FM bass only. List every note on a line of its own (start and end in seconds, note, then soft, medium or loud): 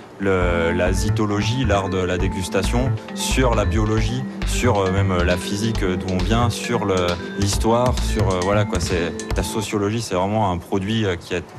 0.42 0.50 A1 medium
0.86 1.03 A1 medium
1.08 1.17 A2 loud
1.42 1.50 A2 medium
1.64 1.72 E2 loud
2.20 2.28 A1 loud
2.64 2.81 A1 medium
2.86 2.95 A2 medium
3.31 3.60 A1 medium
3.64 3.77 E2 medium
3.75 3.84 E1 medium
3.97 4.06 G1 medium
4.42 4.59 G1 medium
4.64 4.72 G2 loud
4.97 5.06 G2 medium
5.19 5.28 D2 loud
5.75 5.83 G1 loud
6.20 6.36 G1 medium
6.42 6.50 G2 loud
7.42 7.50 G2 medium
7.53 7.61 A1 loud
7.97 8.14 A1 medium
8.19 8.28 A2 loud
8.53 8.61 A2 medium
8.75 8.83 E2 loud
9.31 9.39 A1 loud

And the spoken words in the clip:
la zytologie, l'art de la dégustation, sur la biologie, sur euh, même euh, la physique euh, d'où on vient, sur l'histoire, sur voilà quoi. C'est la sociologie, c'est vraiment un produit qui est